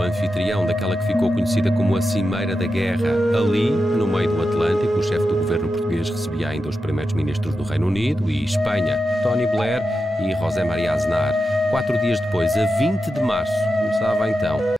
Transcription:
Already playing: synth drone G#2, singing bowl B3, native american-style wooden flute D#5
1.14 singing bowl A#3
3.00 native american-style wooden flute A#4
3.47 native american-style wooden flute G#4
7.82 synth drone G#2
8.53 native american-style wooden flute D#5
9.58 native american-style wooden flute G#5
9.66 native american-style wooden flute E5
10.52 native american-style wooden flute D#5
12.53 native american-style wooden flute E5
13.15 native american-style wooden flute D#5
14.59 native american-style wooden flute B4

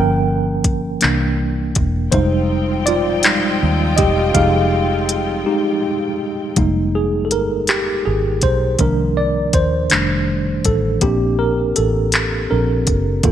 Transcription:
Already playing: fingered electric bass G1, tine electric piano F3 A#3 C#4 A#4 G5
0.64 kick, closed hi-hat
1.01 fingered electric bass C2, tine electric piano E3 A#3 D4, clap, closed hi-hat
1.75 fingered electric bass E1, kick, closed hi-hat
2.12 fingered electric bass F1, string section F3 C4 D#4 F4 G5, tine electric piano G3 G#3 D#4 C5, kick, closed hi-hat
2.86 tine electric piano F4 D5, closed hi-hat
3.23 tine electric piano G3 G#3 D#4, clap, closed hi-hat
3.63 fingered electric bass D#2
3.97 fingered electric bass E1, tine electric piano G4 D#5, kick, closed hi-hat
4.34 fingered electric bass F1, tine electric piano G#3 D#4 G4 G#4 F5, kick, closed hi-hat
5.09 closed hi-hat
5.46 tine electric piano G#3 D#4 G4
6.56 fingered electric bass F1, tine electric piano G3 G#3 A#3 D#4, kick, closed hi-hat
6.95 tine electric piano G#4
7.25 tine electric piano A4
7.31 fingered electric bass G1, tine electric piano A#4, closed hi-hat
7.67 tine electric piano G4, clap, closed hi-hat
8.06 fingered electric bass G#1, tine electric piano G#4
8.42 fingered electric bass B1, tine electric piano C5, kick, closed hi-hat
8.79 fingered electric bass C2, tine electric piano D#3 F3 A#3 D4 A#4, kick, closed hi-hat
9.17 tine electric piano D5
9.53 fingered electric bass D#2, tine electric piano C5, kick, closed hi-hat
9.90 fingered electric bass F1, tine electric piano D#3 G3 A3 D4, clap, closed hi-hat
10.65 fingered electric bass A1, tine electric piano A4, kick, closed hi-hat
11.01 fingered electric bass A#1, tine electric piano A#3 C4 D4 G4, kick, closed hi-hat
11.39 tine electric piano A#4
11.76 fingered electric bass A1, tine electric piano A4, closed hi-hat
12.12 clap, closed hi-hat
12.50 fingered electric bass A#1, tine electric piano C4 D4 A4 A#4
12.87 fingered electric bass F#1, kick, closed hi-hat
13.23 fingered electric bass G1, tine electric piano A#3 F4 A4, kick, closed hi-hat

